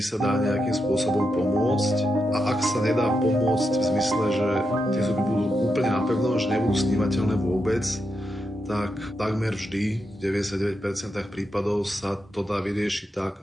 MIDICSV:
0, 0, Header, 1, 2, 480
1, 0, Start_track
1, 0, Key_signature, -3, "minor"
1, 0, Tempo, 485044
1, 208, Time_signature, 3, 2, 24, 8
1, 3563, Tempo, 524934
1, 4043, Tempo, 607287
1, 5003, Tempo, 652884
1, 7883, Tempo, 633580
1, 10900, End_track
2, 0, Start_track
2, 0, Title_t, "Grand piano"
2, 0, Program_c, 0, 0
2, 195, Note_on_c, 0, 48, 43
2, 200, Note_on_c, 0, 79, 39
2, 325, Note_on_c, 0, 72, 35
2, 330, Note_on_c, 0, 60, 36
2, 399, Control_c, 0, 64, 127
2, 401, Note_off_c, 0, 79, 0
2, 451, Note_on_c, 0, 75, 40
2, 525, Note_off_c, 0, 72, 0
2, 527, Note_off_c, 0, 60, 0
2, 580, Note_on_c, 0, 79, 39
2, 581, Note_on_c, 0, 60, 37
2, 648, Note_off_c, 0, 75, 0
2, 705, Note_on_c, 0, 75, 47
2, 707, Note_on_c, 0, 63, 41
2, 772, Note_off_c, 0, 60, 0
2, 772, Note_off_c, 0, 79, 0
2, 825, Note_on_c, 0, 72, 41
2, 827, Note_on_c, 0, 60, 39
2, 893, Note_off_c, 0, 75, 0
2, 894, Note_off_c, 0, 63, 0
2, 951, Note_on_c, 0, 75, 41
2, 1012, Note_off_c, 0, 72, 0
2, 1013, Note_off_c, 0, 60, 0
2, 1070, Note_on_c, 0, 79, 42
2, 1071, Note_on_c, 0, 60, 37
2, 1135, Note_off_c, 0, 75, 0
2, 1184, Note_on_c, 0, 84, 58
2, 1190, Note_on_c, 0, 63, 42
2, 1256, Note_off_c, 0, 60, 0
2, 1256, Note_off_c, 0, 79, 0
2, 1306, Note_on_c, 0, 72, 38
2, 1308, Note_on_c, 0, 62, 33
2, 1374, Note_off_c, 0, 84, 0
2, 1376, Note_off_c, 0, 63, 0
2, 1423, Note_off_c, 0, 62, 0
2, 1426, Note_on_c, 0, 63, 40
2, 1429, Note_on_c, 0, 75, 42
2, 1494, Note_off_c, 0, 72, 0
2, 1545, Note_on_c, 0, 60, 40
2, 1545, Note_on_c, 0, 79, 46
2, 1610, Note_off_c, 0, 48, 0
2, 1613, Note_off_c, 0, 63, 0
2, 1614, Note_off_c, 0, 75, 0
2, 1659, Note_off_c, 0, 60, 0
2, 1659, Note_off_c, 0, 79, 0
2, 1666, Note_on_c, 0, 80, 46
2, 1669, Note_on_c, 0, 44, 53
2, 1672, Control_c, 0, 64, 0
2, 1769, Note_on_c, 0, 60, 44
2, 1773, Note_on_c, 0, 72, 47
2, 1849, Note_off_c, 0, 80, 0
2, 1852, Control_c, 0, 64, 127
2, 1893, Note_on_c, 0, 75, 54
2, 1960, Note_off_c, 0, 60, 0
2, 1962, Note_off_c, 0, 72, 0
2, 2008, Note_on_c, 0, 60, 45
2, 2013, Note_on_c, 0, 80, 45
2, 2081, Note_off_c, 0, 75, 0
2, 2122, Note_on_c, 0, 63, 55
2, 2127, Note_on_c, 0, 75, 58
2, 2199, Note_off_c, 0, 60, 0
2, 2202, Note_off_c, 0, 80, 0
2, 2252, Note_on_c, 0, 60, 48
2, 2254, Note_on_c, 0, 72, 51
2, 2317, Note_off_c, 0, 63, 0
2, 2320, Note_off_c, 0, 75, 0
2, 2366, Note_on_c, 0, 75, 53
2, 2443, Note_off_c, 0, 60, 0
2, 2444, Note_off_c, 0, 72, 0
2, 2482, Note_on_c, 0, 80, 52
2, 2488, Note_on_c, 0, 60, 48
2, 2560, Note_off_c, 0, 75, 0
2, 2602, Note_on_c, 0, 63, 53
2, 2605, Note_on_c, 0, 84, 81
2, 2678, Note_off_c, 0, 80, 0
2, 2681, Note_off_c, 0, 60, 0
2, 2723, Note_on_c, 0, 72, 45
2, 2726, Note_on_c, 0, 62, 41
2, 2797, Note_off_c, 0, 63, 0
2, 2798, Note_off_c, 0, 84, 0
2, 2839, Note_on_c, 0, 63, 54
2, 2841, Note_on_c, 0, 75, 56
2, 2846, Note_off_c, 0, 62, 0
2, 2915, Note_off_c, 0, 72, 0
2, 2944, Note_on_c, 0, 60, 52
2, 2946, Note_on_c, 0, 80, 52
2, 3032, Note_off_c, 0, 63, 0
2, 3033, Note_off_c, 0, 75, 0
2, 3050, Note_off_c, 0, 44, 0
2, 3057, Note_on_c, 0, 79, 61
2, 3060, Note_on_c, 0, 48, 66
2, 3072, Note_off_c, 0, 60, 0
2, 3073, Note_off_c, 0, 80, 0
2, 3102, Control_c, 0, 64, 0
2, 3181, Note_on_c, 0, 72, 51
2, 3183, Note_on_c, 0, 60, 52
2, 3229, Control_c, 0, 64, 127
2, 3260, Note_off_c, 0, 79, 0
2, 3304, Note_on_c, 0, 75, 60
2, 3382, Note_off_c, 0, 72, 0
2, 3384, Note_off_c, 0, 60, 0
2, 3432, Note_on_c, 0, 60, 46
2, 3436, Note_on_c, 0, 79, 56
2, 3506, Note_off_c, 0, 75, 0
2, 3555, Note_on_c, 0, 63, 56
2, 3559, Note_on_c, 0, 75, 64
2, 3628, Note_off_c, 0, 60, 0
2, 3630, Note_off_c, 0, 79, 0
2, 3662, Note_on_c, 0, 60, 47
2, 3662, Note_on_c, 0, 72, 53
2, 3746, Note_off_c, 0, 63, 0
2, 3747, Note_off_c, 0, 75, 0
2, 3784, Note_on_c, 0, 75, 53
2, 3861, Note_off_c, 0, 60, 0
2, 3861, Note_off_c, 0, 72, 0
2, 3911, Note_on_c, 0, 79, 51
2, 3913, Note_on_c, 0, 60, 45
2, 3986, Note_off_c, 0, 75, 0
2, 4032, Note_on_c, 0, 63, 47
2, 4033, Note_on_c, 0, 84, 75
2, 4106, Note_off_c, 0, 79, 0
2, 4107, Note_off_c, 0, 60, 0
2, 4144, Note_on_c, 0, 62, 39
2, 4144, Note_on_c, 0, 72, 43
2, 4217, Note_off_c, 0, 63, 0
2, 4217, Note_off_c, 0, 84, 0
2, 4256, Note_on_c, 0, 75, 45
2, 4257, Note_on_c, 0, 63, 45
2, 4263, Note_off_c, 0, 62, 0
2, 4332, Note_off_c, 0, 72, 0
2, 4381, Note_on_c, 0, 79, 43
2, 4382, Note_on_c, 0, 60, 43
2, 4451, Note_off_c, 0, 75, 0
2, 4452, Note_off_c, 0, 63, 0
2, 4465, Note_off_c, 0, 48, 0
2, 4499, Note_on_c, 0, 84, 33
2, 4502, Note_on_c, 0, 48, 52
2, 4503, Note_on_c, 0, 75, 45
2, 4525, Note_on_c, 0, 87, 33
2, 4526, Control_c, 0, 64, 0
2, 4549, Note_on_c, 0, 91, 31
2, 4578, Note_off_c, 0, 79, 0
2, 4579, Note_off_c, 0, 60, 0
2, 4624, Note_on_c, 0, 72, 40
2, 4626, Note_on_c, 0, 55, 41
2, 4668, Control_c, 0, 64, 127
2, 4703, Note_off_c, 0, 75, 0
2, 4743, Note_on_c, 0, 75, 47
2, 4826, Note_off_c, 0, 55, 0
2, 4826, Note_off_c, 0, 72, 0
2, 4873, Note_on_c, 0, 60, 39
2, 4875, Note_on_c, 0, 79, 42
2, 4948, Note_off_c, 0, 75, 0
2, 5003, Note_on_c, 0, 63, 46
2, 5005, Note_on_c, 0, 75, 49
2, 5072, Note_off_c, 0, 60, 0
2, 5073, Note_off_c, 0, 79, 0
2, 5128, Note_on_c, 0, 60, 42
2, 5129, Note_on_c, 0, 72, 45
2, 5193, Note_off_c, 0, 63, 0
2, 5194, Note_off_c, 0, 75, 0
2, 5251, Note_on_c, 0, 75, 42
2, 5318, Note_off_c, 0, 60, 0
2, 5318, Note_off_c, 0, 72, 0
2, 5366, Note_on_c, 0, 79, 43
2, 5370, Note_on_c, 0, 60, 38
2, 5442, Note_off_c, 0, 75, 0
2, 5486, Note_off_c, 0, 84, 0
2, 5497, Note_on_c, 0, 63, 41
2, 5497, Note_on_c, 0, 84, 45
2, 5562, Note_off_c, 0, 79, 0
2, 5564, Note_off_c, 0, 60, 0
2, 5618, Note_on_c, 0, 62, 36
2, 5618, Note_on_c, 0, 72, 40
2, 5691, Note_off_c, 0, 63, 0
2, 5691, Note_off_c, 0, 84, 0
2, 5738, Note_on_c, 0, 63, 40
2, 5740, Note_off_c, 0, 62, 0
2, 5740, Note_on_c, 0, 75, 41
2, 5816, Note_off_c, 0, 72, 0
2, 5862, Note_on_c, 0, 79, 43
2, 5865, Note_on_c, 0, 60, 37
2, 5934, Note_off_c, 0, 63, 0
2, 5935, Note_off_c, 0, 75, 0
2, 5949, Note_off_c, 0, 48, 0
2, 5960, Note_off_c, 0, 87, 0
2, 5971, Note_off_c, 0, 91, 0
2, 5977, Note_off_c, 0, 60, 0
2, 5980, Note_on_c, 0, 36, 51
2, 5980, Note_on_c, 0, 43, 44
2, 5981, Note_off_c, 0, 79, 0
2, 5986, Note_on_c, 0, 55, 44
2, 5988, Note_on_c, 0, 60, 45
2, 5989, Note_on_c, 0, 63, 41
2, 5993, Note_on_c, 0, 67, 45
2, 5999, Control_c, 0, 64, 0
2, 6140, Control_c, 0, 64, 127
2, 9366, Note_off_c, 0, 36, 0
2, 9367, Note_off_c, 0, 43, 0
2, 9373, Note_off_c, 0, 55, 0
2, 9375, Note_off_c, 0, 60, 0
2, 9376, Note_off_c, 0, 63, 0
2, 9380, Note_off_c, 0, 67, 0
2, 10508, Control_c, 0, 64, 0
2, 10900, End_track
0, 0, End_of_file